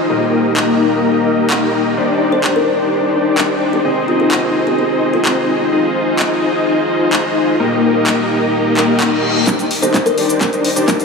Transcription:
0.10 1.94 A#3 medium
0.10 1.94 D#4 medium
0.10 1.94 G4 medium
0.10 1.94 A#4 medium
0.10 1.94 D#5 medium
0.57 clap loud
1.50 clap loud
1.97 3.82 D4 medium
1.97 3.82 D#4 medium
1.97 3.82 G4 medium
1.97 3.82 C5 medium
1.97 3.82 D5 medium
2.32 2.48 C5 medium
2.44 clap loud
2.56 2.71 A#4 medium
3.38 clap loud
3.73 3.89 G4 medium
3.85 5.69 C4 medium
3.85 5.69 D#4 medium
3.85 5.69 G#4 medium
3.85 5.69 C5 medium
3.85 5.69 D#5 medium
4.08 4.16 F4 medium
4.20 4.27 F4 medium
4.32 clap loud
4.67 4.74 G4 medium
4.79 4.86 G4 medium
5.13 5.49 F4 medium
5.25 clap loud
5.72 7.57 D#4 medium
5.72 7.57 F4 medium
5.72 7.57 G#4 medium
5.72 7.57 C5 medium
5.72 7.57 D#5 medium
6.19 clap loud
7.13 clap loud
7.60 9.44 A#3 medium
7.60 9.45 D#4 medium
7.60 9.45 G4 medium
7.60 9.44 A#4 medium
7.60 9.44 D#5 medium
8.07 clap loud
8.54 reverse cymbal medium
8.77 clap medium
9.00 clap loud
9.47 9.65 D4 medium
9.47 9.65 D#4 medium
9.47 9.65 G4 medium
9.47 9.65 C5 medium
9.47 9.65 D5 loud
9.47 kick loud
9.47 clap soft
9.47 closed hi-hat medium
9.47 riser medium
9.47 cabasa medium
9.59 closed hi-hat soft
9.59 cabasa soft
9.71 open hi-hat loud
9.82 10.15 D4 loud
9.82 10.15 D#4 medium
9.82 10.15 G4 medium
9.82 9.98 C5 medium
9.82 10.15 C5 medium
9.82 10.15 D#5 loud
9.82 closed hi-hat soft
9.82 cabasa medium
9.94 kick loud
9.94 clap soft
9.94 closed hi-hat medium
9.94 cabasa medium
10.06 10.21 A#4 medium
10.06 closed hi-hat soft
10.06 cabasa soft
10.17 10.50 D4 medium
10.17 10.50 D#4 medium
10.17 10.50 G4 medium
10.17 10.50 C5 medium
10.17 10.50 D5 loud
10.17 open hi-hat medium
10.29 closed hi-hat soft
10.29 cabasa medium
10.41 kick loud
10.41 clap soft
10.41 closed hi-hat medium
10.41 cabasa medium
10.53 10.70 D4 medium
10.53 10.70 D#4 medium
10.53 10.70 G4 medium
10.53 10.70 C5 medium
10.53 10.70 D#5 medium
10.53 closed hi-hat soft
10.53 cabasa soft
10.64 open hi-hat loud
10.76 10.97 D4 medium
10.76 10.97 D#4 medium
10.76 10.97 G4 medium
10.76 10.97 C5 medium
10.76 10.97 D5 loud
10.76 closed hi-hat soft
10.76 cabasa medium
10.88 kick loud
10.88 clap medium
10.88 closed hi-hat medium
10.88 cabasa medium
11.00 11.04 D4 medium
11.00 11.04 D#4 medium
11.00 11.04 G4 medium
11.00 11.04 C5 medium
11.00 11.04 F5 medium
11.00 closed hi-hat soft
11.00 cabasa soft

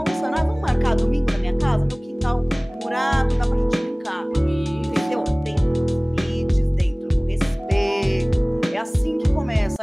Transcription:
0.00 0.63 A3 medium
0.00 0.64 D4 medium
0.00 0.65 E4 medium
0.00 0.66 F#4 medium
0.00 0.36 C#5 medium
0.00 0.69 A5 medium
0.06 0.24 F#5 medium
0.06 cross-stick medium
0.06 snare loud
0.06 closed hi-hat medium
0.23 0.35 D5 medium
0.36 0.62 D2 medium
0.36 0.54 C#5 medium
0.36 closed hi-hat medium
0.56 0.85 A4 medium
0.65 1.56 E1 loud
0.65 3.07 G#3 medium
0.65 3.08 B3 medium
0.65 3.09 E4 medium
0.65 closed hi-hat medium
0.70 3.10 F#4 medium
0.70 3.10 B4 medium
0.85 closed hi-hat medium
0.98 closed hi-hat medium
1.28 cross-stick loud
1.28 snare loud
1.28 closed hi-hat medium
1.60 1.85 F#1 medium
1.60 closed hi-hat medium
1.90 closed hi-hat medium
2.21 2.61 E1 medium
2.21 closed hi-hat medium
2.51 2.68 E5 medium
2.51 cross-stick medium
2.51 snare loud
2.51 closed hi-hat medium
2.69 2.81 F#5 medium
2.81 2.99 G#5 medium
2.81 closed hi-hat medium
2.98 3.28 B5 medium
3.10 3.63 E1 loud
3.10 4.30 A3 medium
3.10 4.32 B3 medium
3.10 4.33 E4 medium
3.10 closed hi-hat medium
3.15 4.34 A4 medium
3.15 4.35 B4 medium
3.30 snare soft
3.30 closed hi-hat medium
3.43 closed hi-hat medium
3.73 cross-stick loud
3.73 snare loud
3.73 closed hi-hat medium
4.05 closed hi-hat medium
4.31 4.85 D2 loud
4.31 5.53 A3 medium
4.31 5.54 D4 medium
4.31 5.55 E4 medium
4.31 closed hi-hat medium
4.36 5.55 F#4 medium
4.36 4.66 C#5 medium
4.66 4.95 A5 medium
4.66 closed hi-hat medium
4.84 closed hi-hat medium
4.96 5.13 F#5 medium
4.96 cross-stick medium
4.96 snare loud
4.96 closed hi-hat medium
5.13 5.25 D5 medium
5.26 5.52 D2 medium
5.26 5.43 C#5 medium
5.26 closed hi-hat medium
5.46 5.74 A4 medium
5.46 closed hi-hat medium
5.55 6.45 E1 loud
5.55 7.97 G#3 medium
5.55 7.98 B3 medium
5.55 7.99 E4 medium
5.55 kick loud
5.55 closed hi-hat medium
5.60 7.99 F#4 medium
5.60 8.00 B4 medium
5.75 closed hi-hat medium
5.88 closed hi-hat medium
6.18 cross-stick medium
6.18 snare loud
6.18 closed hi-hat medium
6.50 6.75 F#1 medium
6.50 kick medium
6.50 closed hi-hat medium
6.80 kick loud
6.80 closed hi-hat medium
7.10 7.51 E1 medium
7.10 kick medium
7.10 closed hi-hat medium
7.40 7.58 E5 medium
7.40 cross-stick medium
7.40 snare loud
7.40 closed hi-hat medium
7.59 7.71 F#5 medium
7.71 7.89 G#5 medium
7.71 kick loud
7.71 closed hi-hat medium
7.87 8.18 B5 medium
8.00 8.53 E1 loud
8.00 9.20 A3 medium
8.00 9.22 B3 medium
8.00 9.23 E4 medium
8.00 closed hi-hat medium
8.05 9.24 A4 medium
8.05 9.24 B4 medium
8.20 closed hi-hat medium
8.33 kick medium
8.33 closed hi-hat medium
8.63 cross-stick medium
8.63 snare loud
8.63 closed hi-hat loud
8.94 kick medium
8.94 closed hi-hat medium
9.21 9.76 A3 medium
9.21 9.76 D4 medium
9.21 9.76 E4 medium
9.21 kick loud
9.21 closed hi-hat medium
9.25 9.75 D2 loud
9.25 9.76 F#4 medium
9.25 9.56 C#5 medium
9.55 9.76 A5 medium
9.55 kick medium
9.55 closed hi-hat medium

